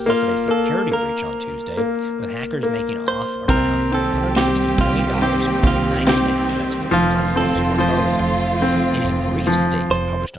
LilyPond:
<<
  \new Staff \with { instrumentName = "Clean electric guitar" } { \time 4/4 \key c \dorian \tempo 4 = 70 f'8 a'8 bes'4. r4 c''8 | bes'8 a'8 g'8 f'8 g'8 f'8 g'4 | f'8 a'8 c''4. r4 c''8 | }
  \new Staff \with { instrumentName = "Grand piano" } { \time 4/4 \key c \dorian bes8 bes8 bes4 bes4 bes4 | c'8 c'8 c'4 c'4 c'4 | f8 c'8 f4 c'4 f4 | }
  \new Staff \with { instrumentName = "String section" } { \time 4/4 \key c \dorian << { r1 | <g bes g'>1 | <f a f'>1 | } \\ { r1 | <ees c'>1~ | <ees c'>1 | } >> }
  \new Staff \with { instrumentName = "Fingered electric bass" } { \clef bass \time 4/4 \key c \dorian r1 | c,8. c,8. c,4 c,4. | f,,8. f,,8. f,,4 f,,4 f,,8 | }
  \new DrumStaff \with { instrumentName = "Drums" } \drummode { \time 4/4 r4 r4 r4 r4 | <bd cymr>8 cymr8 <cymr sn>8 <bd cymr>8 cymr8 <bd cymr>8 <cymr sn>8 <cymr sn>8 | r4 r4 r4 r4 | }
>>